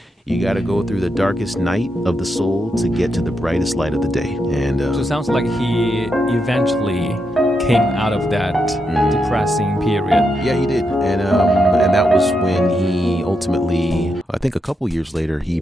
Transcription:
0.30 2.69 A#1 soft
0.72 1.11 F3 soft
0.72 1.11 A#4 soft
1.15 1.52 C#4 soft
1.15 1.52 A#4 soft
1.56 1.92 C#4 soft
1.56 1.92 A#4 soft
1.95 2.31 F3 soft
1.95 2.31 A#4 soft
2.35 2.70 C#4 soft
2.35 2.70 A#4 soft
2.73 5.25 A#1 soft
3.14 3.49 F3 soft
3.14 3.49 A#4 soft
3.52 3.90 C#4 soft
3.52 3.90 A#4 soft
3.94 4.34 C#4 soft
3.94 4.34 A#4 soft
4.39 4.82 F3 soft
4.39 4.81 A#4 soft
4.86 5.26 C#4 soft
4.86 5.26 A#4 soft
5.27 7.72 A#1 soft
5.27 6.14 A#4 medium
5.72 6.10 F3 soft
5.72 6.11 F4 soft
6.12 6.52 C#4 soft
6.12 6.53 F4 soft
6.12 6.56 C5 medium
6.54 6.94 C#4 soft
6.54 6.94 F4 soft
6.54 7.37 C#5 medium
6.98 7.34 F3 soft
6.98 7.35 F4 soft
7.36 7.73 C#4 soft
7.36 7.73 F4 soft
7.36 7.76 D#5 medium
7.72 10.07 C2 soft
7.72 8.55 F5 medium
8.16 8.52 D#3 soft
8.16 8.52 G#4 soft
8.54 8.93 D#4 soft
8.54 8.93 G#4 soft
8.54 8.96 F#5 medium
8.96 9.33 D#4 soft
8.96 9.34 G#4 soft
8.96 10.13 G#5 medium
9.38 9.72 D#3 soft
9.38 9.73 G#4 soft
9.76 10.10 D#4 soft
9.76 10.10 G#4 soft
10.11 11.28 C#2 soft
10.11 11.30 F5 medium
10.52 10.87 F3 soft
10.52 10.88 G#4 soft
10.90 11.27 C#4 soft
10.90 11.27 G#4 soft
11.31 12.56 D#2 soft
11.31 11.39 D#5 medium
11.39 11.47 F5 medium
11.48 11.56 D#5 medium
11.56 11.64 F5 medium
11.65 11.72 D#5 medium
11.73 12.12 A#3 soft
11.73 12.12 F#4 soft
11.73 11.81 F5 medium
11.80 11.89 D#5 medium
11.88 11.97 F5 medium
11.97 12.05 D#5 medium
12.05 12.14 F5 medium
12.11 12.55 C#4 soft
12.11 12.55 F#4 soft
12.11 12.58 D#5 medium
12.52 13.86 F2 soft
12.52 13.91 C#5 medium
13.03 13.44 A#3 soft
13.03 13.44 F4 soft
13.48 13.89 C#4 soft
13.48 13.89 F4 soft
13.92 14.21 F2 soft

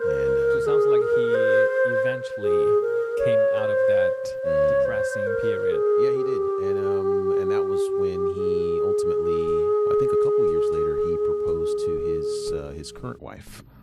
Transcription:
0.00 0.68 A#4 medium
0.67 1.03 G#4 medium
1.02 1.36 A#4 medium
1.35 2.11 C5 medium
2.43 2.81 G#4 medium
2.82 3.18 A#4 medium
3.19 3.59 C#5 medium
3.58 4.12 C5 medium
4.43 4.87 C#5 medium
4.85 5.28 C5 medium
5.27 5.73 A#4 medium
5.72 6.18 G#4 medium
6.16 8.35 G4 soft
8.36 12.55 G#4 soft

